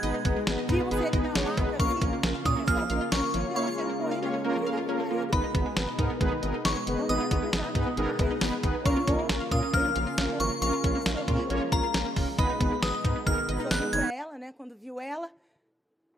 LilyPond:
<<
  \new Staff \with { instrumentName = "Synth bell" } { \time 4/4 \key gis \dorian \tempo 4 = 136 gis'''8 r2. r8 | cis'''4. dis'''8 eis'''4 cis'''4 | cis'''2. r4 | b''2. cis'''4 |
dis'''2.~ dis'''8 r8 | cis'''4. dis'''8 eis'''4 r8 cis'''8 | cis'''2 r8 ais''4 r8 | b''4 dis'''4 eis'''4 fis'''8 gis'''8 | }
  \new Staff \with { instrumentName = "Analog polysynth" } { \time 4/4 \key gis \dorian <b dis' gis' b'>16 r16 <b dis' gis' b'>16 r16 <b dis' gis' b'>16 r16 <b dis' gis' b'>16 r16 <b dis' gis' b'>16 r16 <b dis' gis' b'>16 r16 <b dis' gis' cis''>16 r16 <b dis' gis' b'>16 r16 | <ais cis' eis' ais'>16 r16 <ais cis' eis' ais'>16 r16 <ais cis' eis' ais'>16 r16 <ais cis' eis' ais'>16 r16 <ais cis' eis' gis'>16 r16 <ais cis' eis' ais'>16 r16 <ais cis' eis' ais'>16 r16 <ais cis' eis' cis''>16 r16 | <ais cis' eis' cis''>16 r16 <ais cis' eis' ais'>16 r16 <ais cis' eis' ais'>16 r16 <ais cis' eis' cis''>16 r16 <ais cis' eis' ais'>16 r16 <ais cis' eis' ais'>16 r16 <ais cis' eis' ais'>16 r16 <ais cis' eis' ais'>16 r16 | <b dis' gis' b'>16 r16 <b dis' gis' b'>16 r16 <b dis' gis' b'>16 r16 <b dis' gis' ais'>16 r16 <b dis' gis' b'>16 r16 <b dis' gis' ais'>16 r16 <b dis' gis' cis''>16 r16 <b dis' gis' b'>16 r16 |
<b dis' gis' b'>16 r16 <b dis' gis' b'>16 r16 <b dis' gis' b'>16 r16 <b dis' gis' b'>16 r16 <b dis' gis' ais'>16 r16 <b dis' gis' b'>16 r16 <b dis' gis' b'>16 r16 <b dis' gis' b'>16 r16 | <ais cis' eis' ais'>16 r16 <ais cis' eis' ais'>16 r16 <ais cis' eis' ais'>16 r16 <ais cis' eis' ais'>16 r16 <ais cis' eis' ais'>16 r16 <ais cis' eis' ais'>16 r16 <ais cis' eis' ais'>16 r16 <ais cis' eis' ais'>16 r16 | <ais cis' eis' ais'>16 r16 <ais cis' eis' ais'>16 r16 <ais cis' eis' ais'>16 r16 <ais cis' eis' ais'>16 r16 <ais cis' eis' cis''>16 r16 <ais cis' eis' ais'>16 r16 <ais cis' eis' ais'>16 r16 <ais cis' eis' ais'>16 r16 | <b dis' gis' b'>16 r16 <b dis' gis' b'>16 r16 <b dis' gis' b'>16 r16 <b dis' gis' b'>16 r16 <b dis' gis' ais'>16 r16 <b dis' gis' b'>16 r16 <b dis' gis' b'>16 r16 <b dis' gis' cis''>16 r16 | }
  \new Staff \with { instrumentName = "Synth arpeggio sound" } { \time 4/4 \key gis \dorian dis''16 dis'16 b16 gis16 r16 dis''16 dis'16 b16 gis16 dis16 dis''16 dis'16 b16 gis16 dis16 r16 | eis''16 eis'16 cis'16 ais16 r16 eis''16 eis'16 cis'16 ais16 eis16 eis''16 eis'16 cis'16 ais16 eis16 r16 | eis''16 eis'16 cis'16 ais16 r16 eis''16 eis'16 cis'16 ais16 eis16 eis''16 eis'16 cis'16 ais16 eis16 r16 | dis''16 dis'16 b16 gis16 r16 dis''16 dis'16 b16 gis16 dis16 dis''16 dis'16 b16 gis16 dis16 r16 |
dis''16 dis'16 b16 gis16 r16 dis''16 dis'16 b16 gis16 dis16 dis''16 dis'16 b16 gis16 dis16 r16 | eis''16 eis'16 cis'16 ais16 r16 eis''16 eis'16 cis'16 ais16 eis16 eis''16 eis'16 cis'16 ais16 eis16 r16 | eis''16 eis'16 cis'16 ais16 r16 eis''16 eis'16 cis'16 ais16 eis16 eis''16 eis'16 cis'16 ais16 eis16 r16 | dis''16 dis'16 b16 gis16 r16 dis''16 dis'16 b16 gis16 dis16 dis''16 dis'16 b16 gis16 dis16 r16 | }
  \new Staff \with { instrumentName = "Analog synth pad" } { \clef bass \time 4/4 \key gis \dorian << { <b, dis'>1 | <cis eis'>1~ | <cis eis'>1 | <b, dis'>1~ |
<b, dis'>1 | <cis eis'>1~ | <cis eis'>1 | <b, dis'>1 | } \\ { gis1 | ais1 | gis1 | gis1~ |
gis1 | ais1 | gis1~ | gis1 | } >> }
  \new Staff \with { instrumentName = "Analog synth bass" } { \clef bass \time 4/4 \key gis \dorian gis,,16 r16 gis,,16 r16 gis,,16 r16 gis,16 r16 gis,,16 r16 gis,,16 r16 gis,,16 r16 gis,,16 r16 | ais,,16 r16 ais,,16 r16 ais,,16 r16 ais,16 r16 ais,,16 r16 ais,,16 r16 ais,,16 r16 gis,,16 r16 | r1 | gis,,16 r16 gis,,16 r16 gis,,16 r16 gis,16 r16 gis,,16 r16 gis,,16 r16 gis,,16 r16 fis,,16 r16 |
gis,,16 r16 gis,,16 r16 gis,,16 r16 gis,16 r16 gis,,16 r16 gis,,16 r16 gis,,16 r16 gis,,16 r16 | ais,,16 r16 ais,,16 r16 ais,,16 r16 ais,16 r16 ais,,16 r16 ais,,16 r16 ais,,16 r16 gis,,16 r16 | ais,,16 r16 ais,,16 r16 ais,,16 r16 ais,16 r16 ais,,16 r16 ais,,16 r16 ais,,16 r16 fis,,16 r16 | gis,,16 r16 gis,,16 r16 gis,,16 r16 gis,16 r16 gis,,16 r16 gis,,16 r16 gis,,16 r16 fis,,16 r16 | }
  \new DrumStaff \with { instrumentName = "Drums" } \drummode { \time 4/4 hh8 <hh bd>8 <hh sn>8 <hh bd>8 hh8 <hh bd>8 <hh sn>8 <hh bd>8 | <hh bd>8 <hh bd>8 <hh sn>8 <hh bd>8 <hh bd>8 hh8 <hh sn>8 hh8 | r4 r4 r4 r4 | <hh bd>8 <hh bd>8 <hh sn>8 <hh bd>8 <hh bd>8 hh8 <hh sn>8 hh8 |
hh8 <hh bd>8 <hh sn>8 <hh bd>8 hh8 <hh bd>8 <hh sn>8 <hh bd>8 | <hh bd>8 <hh bd>8 <hh sn>8 <hh bd>8 <hh bd>8 hh8 <hh sn>8 hh8 | hh8 <hh bd>8 <hh sn>8 <hh bd>8 hh8 <hh bd>8 <hh sn>8 <hho bd>8 | <hh bd>8 <hh bd>8 <hh sn>8 <hh bd>8 <hh bd>8 hh8 <hh sn>8 hh8 | }
>>